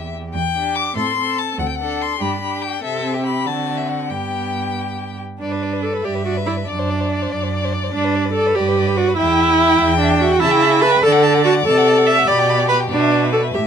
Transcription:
0.00 0.32 E2 medium
0.00 0.30 B3 medium
0.00 0.30 G4 medium
0.00 0.13 E5 medium
0.34 0.86 E2 medium
0.34 0.77 G5 medium
0.55 0.95 D4 soft
0.55 0.95 G4 medium
0.75 0.95 D6 medium
0.96 1.48 A2 medium
0.96 1.17 C4 soft
0.96 1.17 A4 soft
0.96 1.40 C6 medium
1.18 1.58 C4 soft
1.18 1.58 A4 medium
1.38 1.58 A5 medium
1.58 2.11 D2 medium
1.58 1.67 F#5 medium
1.68 1.77 G5 medium
1.75 2.03 F#5 medium
1.79 2.20 D4 soft
1.79 2.20 A4 soft
2.01 2.23 C6 medium
2.20 2.73 G2 medium
2.20 2.41 D4 soft
2.20 2.40 G4 soft
2.20 2.63 B5 medium
2.41 2.83 D4 soft
2.41 2.82 G4 soft
2.62 2.83 G5 medium
2.82 3.47 C3 medium
2.82 3.43 C4 medium
2.82 3.15 A4 medium
2.82 3.25 E5 medium
3.14 3.47 G4 soft
3.25 3.48 B5 medium
3.46 4.12 D3 medium
3.46 4.12 C4 medium
3.46 4.10 F#4 medium
3.46 3.79 A5 medium
3.78 3.90 E5 medium
3.88 4.12 F#5 medium
4.10 5.20 G2 soft
4.10 5.20 B3 soft
4.10 5.18 G4 soft
4.10 5.19 G5 medium
5.40 5.97 G2 medium
5.40 5.84 D4 medium
5.40 6.01 B4 soft
5.40 5.53 D5 soft
5.52 5.64 B4 soft
5.63 5.74 D5 soft
5.73 5.83 B4 soft
5.82 6.06 A4 medium
5.82 5.95 D5 soft
5.93 6.07 B4 soft
6.04 6.60 G2 medium
6.04 6.24 G4 medium
6.04 6.16 D5 soft
6.04 6.69 E5 medium
6.15 6.25 B4 soft
6.25 6.33 F#4 medium
6.25 6.39 D5 soft
6.37 6.49 B4 soft
6.46 6.54 E4 medium
6.46 6.59 D5 soft
6.57 6.67 B4 soft
6.67 7.23 F#2 medium
6.67 7.70 D4 medium
6.67 6.81 D5 medium
6.67 8.55 D5 medium
6.79 6.92 C5 soft
6.90 7.02 D5 soft
7.01 7.10 C5 soft
7.11 7.24 D5 soft
7.22 7.34 C5 soft
7.31 7.86 F#2 medium
7.31 7.44 D5 medium
7.43 7.52 C5 soft
7.53 7.66 D5 medium
7.65 7.75 C5 soft
7.73 7.85 D5 medium
7.84 7.93 C5 soft
7.92 8.48 G2 medium
7.92 8.31 D4 medium
7.92 8.06 D5 medium
8.04 8.17 B4 medium
8.16 8.27 D5 medium
8.25 8.35 B4 soft
8.34 8.56 A4 medium
8.34 8.48 D5 medium
8.46 8.58 B4 medium
8.55 9.10 G2 medium
8.55 8.98 G4 medium
8.55 9.17 B4 medium
8.55 8.70 D5 medium
8.68 8.77 B4 medium
8.78 8.89 D5 medium
8.87 8.99 B4 medium
8.97 9.17 F#4 loud
8.97 9.10 D5 medium
9.09 9.18 B4 medium
9.17 9.72 E2 medium
9.17 9.98 E4 loud
9.17 9.30 E5 medium
9.17 10.39 G5 medium
9.28 9.41 G5 medium
9.40 9.51 E5 medium
9.50 9.59 G5 medium
9.60 9.71 E5 medium
9.70 9.83 G5 medium
9.80 10.34 E2 medium
9.80 9.93 E5 medium
9.91 10.00 G5 medium
9.99 10.22 D4 medium
9.99 10.12 E5 medium
10.11 10.23 G5 medium
10.20 10.41 F#4 loud
10.20 10.33 E5 medium
10.32 10.40 G5 medium
10.40 10.96 C#3 medium
10.40 10.83 E4 loud
10.40 11.02 E5 medium
10.40 10.52 A5 medium
10.51 10.62 G5 medium
10.61 10.73 A5 medium
10.72 10.81 G5 medium
10.81 11.04 B4 loud
10.81 10.93 A5 medium
10.91 11.03 G5 medium
11.02 11.58 D3 medium
11.02 11.44 A4 medium
11.02 12.25 D5 medium
11.02 11.14 A5 medium
11.12 11.25 F#5 medium
11.23 11.36 A5 medium
11.34 11.44 F#5 medium
11.44 11.52 F#4 loud
11.44 11.57 A5 medium
11.55 11.66 F#5 medium
11.65 12.21 C3 medium
11.65 12.08 A4 loud
11.65 11.79 A5 medium
11.78 11.89 F#5 medium
11.87 11.99 A5 medium
11.98 12.07 F#5 medium
12.07 12.29 E5 loud
12.07 12.20 A5 medium
12.18 12.28 F#5 medium
12.27 12.83 B2 medium
12.27 12.92 G4 medium
12.27 12.68 D5 medium
12.27 12.41 B5 medium
12.39 12.51 G5 medium
12.49 12.61 B5 medium
12.60 12.69 G5 medium
12.68 12.76 B4 loud
12.68 12.82 B5 medium
12.80 12.90 G5 medium
12.90 13.47 B2 medium
12.90 13.32 D4 loud
12.90 13.56 B4 medium
12.90 13.02 D5 medium
13.01 13.12 E5 medium
13.11 13.24 D5 medium
13.22 13.32 E5 soft
13.33 13.41 A4 medium
13.33 13.45 D5 medium
13.44 13.53 E5 soft
13.54 13.67 A2 medium
13.54 13.62 G4 medium
13.54 13.67 E5 medium

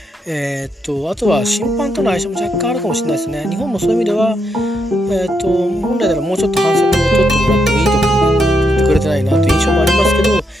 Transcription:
1.25 1.55 G#3 medium
1.25 1.55 G#4 medium
1.62 1.92 A#3 medium
1.62 1.92 A#4 medium
1.98 2.28 G3 medium
1.98 2.28 G4 medium
2.35 2.50 F4 medium
2.35 2.50 F5 medium
2.53 2.83 F3 medium
2.53 2.83 F4 medium
2.89 3.04 A#3 medium
2.89 3.05 A#4 medium
3.08 3.38 E4 medium
3.08 3.38 E5 medium
3.44 3.74 G3 medium
3.44 3.75 G4 medium
3.82 4.12 F3 medium
3.82 4.12 F4 medium
4.18 4.48 G#3 medium
4.18 4.48 G#4 medium
4.54 4.85 A#3 medium
4.54 4.85 A#4 medium
4.91 5.21 G3 medium
4.91 5.21 G4 medium
5.28 5.43 F4 medium
5.28 5.43 F5 medium
5.46 5.76 F3 medium
5.46 5.76 F4 medium
5.83 5.98 A#3 medium
5.83 5.98 A#4 medium
6.01 6.31 E4 medium
6.01 6.31 E5 medium
6.37 6.67 G3 medium
6.37 6.68 G4 medium
6.57 6.93 G4 medium
6.74 6.89 F3 medium
6.74 6.89 F4 medium
6.92 7.43 F1 medium
6.92 7.27 C5 medium
7.11 7.41 G#3 medium
7.11 7.41 G#4 medium
7.11 7.41 C5 medium
7.30 7.66 C5 medium
7.47 7.98 C2 medium
7.47 7.78 G#3 medium
7.47 7.78 G#4 medium
7.47 7.78 C5 medium
7.67 7.85 A#4 medium
7.85 8.14 G#3 medium
7.85 8.14 G#4 medium
7.85 8.01 G#4 medium
7.85 8.15 C5 medium
8.02 8.88 C2 medium
8.02 8.36 G#4 medium
8.21 8.36 E3 medium
8.21 8.36 E4 medium
8.21 8.36 E5 medium
8.39 8.69 E3 medium
8.39 8.69 E4 medium
8.39 8.90 G4 medium
8.39 8.69 E5 medium
8.76 8.91 G3 medium
8.76 8.91 G4 medium
8.76 8.91 C5 medium
8.94 9.45 G2 medium
8.94 9.24 G3 medium
8.94 9.24 G4 medium
8.94 9.24 C5 medium
9.31 9.61 E3 medium
9.31 9.61 E4 medium
9.31 9.61 E5 medium
9.48 10.34 C#2 medium
9.48 9.87 G4 medium
9.67 9.97 F3 medium
9.67 9.97 F4 medium
9.67 9.97 F5 medium
9.87 10.23 C5 loud
10.04 10.34 G#3 medium
10.04 10.34 G#4 medium
10.04 10.34 C#5 medium
10.24 10.39 C5 medium

